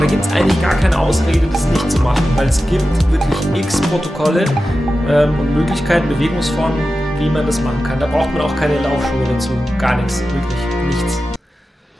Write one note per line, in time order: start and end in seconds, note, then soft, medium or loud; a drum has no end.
0.00 0.18 G1 loud
0.00 4.63 G3 medium
0.00 4.67 A#3 medium
0.00 4.63 D4 medium
0.00 4.63 G4 medium
0.00 4.65 D5 medium
0.00 5.76 F5 medium
0.09 closed hi-hat medium
0.19 0.38 G2 loud
0.30 closed hi-hat medium
0.40 0.49 G1 loud
0.50 0.70 D2 loud
0.50 snare loud
0.50 clap medium
0.50 closed hi-hat medium
0.71 0.80 F1 loud
0.71 closed hi-hat medium
0.82 1.11 G1 loud
0.82 kick loud
0.92 closed hi-hat medium
1.13 1.32 D2 loud
1.13 closed hi-hat medium
1.34 1.74 G1 medium
1.34 kick loud
1.34 closed hi-hat medium
1.55 closed hi-hat medium
1.55 low woodblock medium
1.75 2.05 G1 loud
1.75 closed hi-hat medium
1.96 kick loud
1.96 closed hi-hat medium
2.07 2.26 G1 loud
2.17 snare loud
2.17 clap medium
2.17 closed hi-hat medium
2.28 2.68 F1 medium
2.38 closed hi-hat medium
2.38 low woodblock medium
2.48 kick medium
2.59 closed hi-hat medium
2.69 2.88 G1 medium
2.80 closed hi-hat medium
2.90 3.30 A1 loud
3.00 kick loud
3.00 closed hi-hat medium
3.21 closed hi-hat medium
3.21 low woodblock medium
3.32 3.51 G1 loud
3.42 closed hi-hat medium
3.53 3.72 G2 loud
3.63 closed hi-hat medium
3.73 3.82 G1 loud
3.84 snare loud
3.84 clap medium
3.84 closed hi-hat medium
4.05 closed hi-hat medium
4.25 closed hi-hat medium
4.25 high tom medium
4.36 high tom medium
4.46 closed hi-hat medium
4.46 mid tom medium
4.46 zap medium
4.57 mid tom medium
4.57 low woodblock medium
4.67 7.98 G1 medium
4.67 7.97 G3 medium
4.67 5.21 A#3 loud
4.67 8.00 D4 medium
4.67 7.97 G4 medium
4.67 7.97 A#4 medium
4.67 7.97 D5 medium
4.67 impact medium
4.76 10.34 G4 medium
4.88 8.67 A#4 medium
4.88 closed hi-hat soft
4.88 low woodblock medium
5.09 closed hi-hat medium
5.30 5.84 A#3 medium
5.30 closed hi-hat soft
5.36 10.34 G5 medium
5.50 closed hi-hat medium
5.71 closed hi-hat soft
5.71 low woodblock soft
5.92 6.20 A3 medium
5.92 closed hi-hat medium
6.13 closed hi-hat medium
6.34 6.62 A#3 medium
6.34 closed hi-hat medium
6.55 closed hi-hat soft
6.75 7.03 D4 medium
6.75 closed hi-hat medium
6.96 closed hi-hat soft
7.17 7.92 A#3 medium
7.17 closed hi-hat medium
7.38 closed hi-hat soft
7.59 closed hi-hat medium
7.80 closed hi-hat soft
8.00 9.65 C2 medium
8.00 8.55 C4 loud
8.00 9.65 C4 medium
8.00 9.67 D#4 medium
8.00 9.65 C5 medium
8.00 9.65 D#5 medium
8.00 9.65 G5 medium
8.00 closed hi-hat medium
8.21 closed hi-hat soft
8.21 low woodblock medium
8.42 closed hi-hat medium
8.46 10.21 C5 medium
8.63 9.17 C4 loud
8.63 closed hi-hat soft
8.84 closed hi-hat medium
9.05 closed hi-hat soft
9.05 low woodblock soft
9.25 9.53 A#3 medium
9.25 closed hi-hat medium
9.46 closed hi-hat soft
9.67 11.32 A#1 medium
9.67 9.95 G3 medium
9.67 11.32 A#3 medium
9.67 11.36 D4 medium
9.67 11.36 A#4 medium
9.67 11.36 D5 medium
9.67 11.32 F5 medium
9.67 closed hi-hat medium
9.78 11.36 F4 medium
9.83 11.36 A#4 medium
9.88 closed hi-hat soft
10.09 10.37 F3 medium
10.09 closed hi-hat medium
10.30 closed hi-hat soft
10.36 11.36 F5 medium
10.50 11.26 F3 loud
10.50 closed hi-hat medium
10.71 closed hi-hat soft
10.92 closed hi-hat medium
11.13 closed hi-hat soft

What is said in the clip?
Da gibt es eigentlich gar keine Ausrede, das nicht zu machen, weil es gibt wirklich x Protokolle ähm, und Möglichkeiten, Bewegungsformen, wie man das machen kann. Da braucht man auch keine Laufschuhe dazu. Gar nichts, wirklich nichts.